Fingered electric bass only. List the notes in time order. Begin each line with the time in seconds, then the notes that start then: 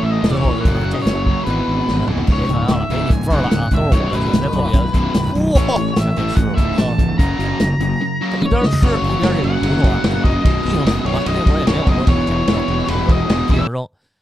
0.03 A1
0.23 E1
0.65 F#1
1.06 F#1
1.47 G#1
1.68 G#1
1.88 G#1
2.08 C1
2.28 C#1
2.48 C#1
2.69 C#1
2.90 C#1
3.10 C#1
3.30 F#1
3.52 C#1
3.71 E1
3.92 B0
4.13 B0
4.33 B0
4.53 B0
4.73 B0
4.94 B0
5.15 B0
5.35 B0
5.55 A1
5.76 A1
5.97 A1
6.17 A1
6.37 A1
6.58 C#1
6.79 A1
6.98 C#1
7.19 F#1
7.39 F#1
7.60 F#1
7.79 F#1
8.83 F#1
9.02 F#1
9.22 F#1
9.43 F#1
9.62 F#1
9.84 F#1
10.03 F#1
10.24 F#1
10.45 B0
10.65 B0
10.85 F#1
11.05 B0
11.26 B0
11.46 B0
11.67 B0
11.87 F#1
12.07 E1
12.28 E1
12.47 E1
12.68 E1
12.88 E1
13.09 E1
13.29 E1
13.50 E1